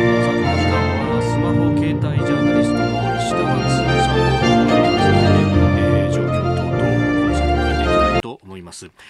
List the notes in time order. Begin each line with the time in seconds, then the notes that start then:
Already playing: A#1 A#2 F3 A#3 F4 A#4 D5 D6
0.17 D4
0.43 F1 F2 G3 A3 C4 D#4 A4 F5 F6
0.71 C5 C6
0.99 A#1 A#2 F3 A#3 D4 A#4 A#5
1.10 A#2
1.17 A#2
1.24 A#2
1.33 A#2
1.40 A#2
1.47 A#2
1.54 A#2
1.60 A#2 G3
1.71 A#2
1.78 A#2
1.86 A#2 F3
1.94 A#2
2.02 A#2
2.09 A#2
2.16 A#1 A#2 F3 A#3 D4 F4 A#4 D5 F5 D6
2.46 F3 A#4 F5
2.74 F3 A#3 F4 A#4 F5 F6
3.02 F3 G4 A#4 F5 G5 G6
3.15 F4 F5 F6
3.30 C2 C3 F3 A3 D#4 A4 D#5 D#6
3.44 G4 G5 G6
3.58 F3 F4 A4 D#5 F5 F6
3.86 F3 G4 A4 D#5 G5 G6
4.13 F3 A4 D#5 A5 A6
4.27 G4 G5 G6
4.39 A#1 A#2 F3 A#3 D4 F4 A#4 D5 F5 F6
4.68 F3 D#4 A#4 D5 D#5 D#6
4.82 F4 F5 F6
4.95 G1 G2 D3 A#3 D4 G4 A#4 D5 G5 G6
5.10 F4 F5 F6
5.24 D3 D#4 A#4 D5 D#5 D#6
5.52 F1 F2 F3 A#3 D4 F4 A#4 D5 D6
5.83 F3 A#4 D5
6.12 F3 A3 F4 A4 F5
6.26 D#4 D#5
6.30 D#6
6.41 F3 F4 F5 F6
6.45 A4
6.57 D#4 D#5 D#6
6.70 A#1 A#2 F3 A#3 D4 G4 A#4 D5 F5 D6
7.00 F3 A#4 F5
7.27 D2 D3 F3 F4 A#4 F5 F6
7.56 F3 G4 A#4 F5 G5 G6
7.70 F4 F5 F6
7.84 C2 C3 F3 A3 D#4 F4 A4 D#5 F5 D#6
8.12 F3 F4 A4 F5 F6